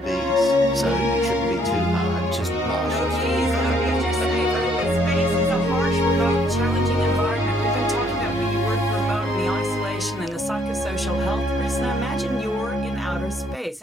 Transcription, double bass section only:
0.04 C#2
1.64 F2
2.45 D#2
4.85 F1
6.49 F#1
7.34 G#1
9.24 G#1
10.36 C#2

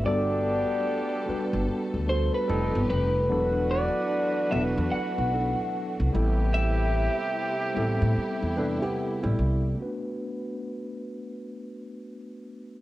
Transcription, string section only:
Already playing: A3 B3
0.04 G3 A4
2.47 F3 D#4 G4
3.28 E3 D4 F#4
6.12 C3 G4 B4
7.74 E4

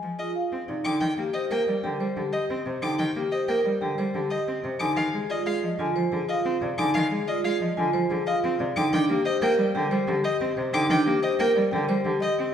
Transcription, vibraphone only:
0.19 F4
0.68 D#4
0.85 D#4
1.34 G4
1.51 A#4
1.84 G4
2.00 C5
2.33 G4
2.82 D#4
3.32 G4
3.49 A#4
3.82 G4
3.98 C5
4.31 G4
4.80 D#4
5.30 F4
5.46 G#4
5.79 F4
5.96 C5
6.29 F4
6.78 D#4
7.28 F4
7.44 G#4
7.77 F4
7.93 C5
8.27 F4
8.76 D#4
8.93 D4
9.26 G4
9.42 A#4
9.75 G4
9.91 C5
10.24 G4
10.73 D#4
10.90 D4
11.23 G4
11.39 A#4
11.73 G4
11.89 C5
12.22 G4

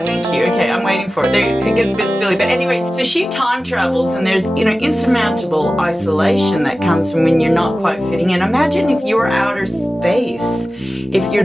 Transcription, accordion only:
0.43 F3 A#3 D4
0.82 F3 A#3 D4
1.61 E3 G3 C4
2.00 E3 G3 C4
2.78 F3 A3 C4
3.19 F3 A3 C4
4.01 F3 A3 C4
4.42 F3 A3 C4
5.21 F3 A#3 D4
5.60 F3 A#3 D4
6.38 G3 B3 D4
6.78 G3 B3 D4
7.58 E3 G3 C4
7.98 E3 G3 C4
8.79 F3 A3 C4
9.19 F3 A3 C4
9.98 F3 A#3 D4
10.37 F3 A#3 D4
11.16 F3 A3 C4

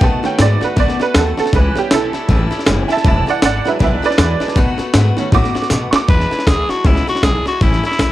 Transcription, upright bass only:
0.01 B2
0.24 muted upright bass stroke
0.39 G#2
0.62 muted upright bass stroke
0.77 F#2
1.00 muted upright bass stroke
1.15 D#2
1.38 muted upright bass stroke
1.53 C#2
1.76 muted upright bass stroke
1.91 B1
2.14 muted upright bass stroke
2.29 A1
2.51 muted upright bass stroke
2.67 F#1
2.89 muted upright bass stroke
3.05 E1
3.27 muted upright bass stroke
3.43 G#1
3.65 muted upright bass stroke
3.80 B1
4.02 muted upright bass stroke
4.18 E2
4.41 muted upright bass stroke
4.56 B2
4.79 muted upright bass stroke
4.94 G#2
5.17 muted upright bass stroke
5.32 A2
5.55 muted upright bass stroke
5.71 B2
5.92 muted upright bass stroke
6.09 E2
6.31 muted upright bass stroke
6.47 D2
6.69 muted upright bass stroke
6.84 C#2
7.07 muted upright bass stroke
7.23 B1
7.46 muted upright bass stroke
7.61 A1
7.84 muted upright bass stroke
7.99 B1

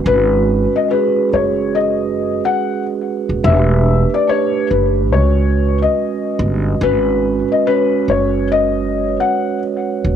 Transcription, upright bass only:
0.06 G#1
1.33 F#1
3.29 D#1
3.44 E1
4.71 F#1
5.13 C#2
6.39 G1
6.81 G#1
8.08 F#1
10.05 D#1

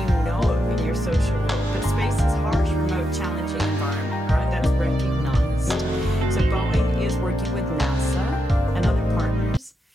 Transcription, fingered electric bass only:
0.09 A1
0.43 A#1
1.14 G#1
1.85 G1
2.19 D2
2.54 D#2
3.60 G2
4.30 A#1
4.65 C2
5.34 A#1
5.70 F1
6.05 F#1
6.40 A1
6.75 A#1
7.80 C2
8.50 G1
8.85 A1

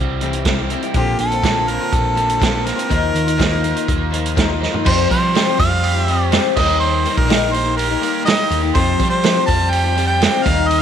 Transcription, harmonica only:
0.97 G4
1.20 A4
1.69 A#4
1.94 A4
2.66 A#4
4.86 C5
5.10 C5
5.59 F5
6.56 D#5
6.79 C5
7.17 A#4
7.52 C5
7.77 A#4
8.25 D#5
8.74 C5
9.10 C5
9.46 A5
9.70 G5
10.07 G5
10.43 F5
10.67 D#5

